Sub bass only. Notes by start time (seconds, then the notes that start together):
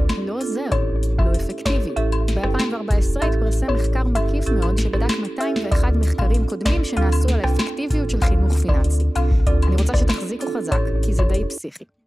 0.72 A1
1.19 F1
1.66 G1
1.97 A1
2.43 G1
2.90 E1
3.22 A1
3.69 A1
4.15 G1
4.47 A1
4.94 A1
5.72 D2
6.19 A#1
6.66 C2
6.97 D2
7.44 C2
7.90 A1
8.22 D2
8.69 D2
9.16 C2
9.47 D2
9.94 D2
10.72 A1
11.19 F1